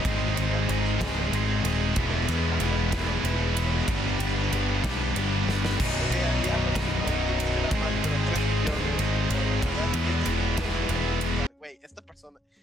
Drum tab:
CC |------------|------------|------------|x-----------|
RD |x-x-x-x-x-x-|x-x-x-x-x-x-|x-x-x-x-x---|--x-x-x-x-x-|
SD |------o-----|------o-----|------o---oo|------o-----|
BD |o-----o-----|o-----o-----|o-----o-----|o-----o-----|

CC |------------|------------|
RD |x-x-x-x-x-x-|x-x-x-x-x-x-|
SD |------o-----|------o-----|
BD |o-----o-----|o-----o-----|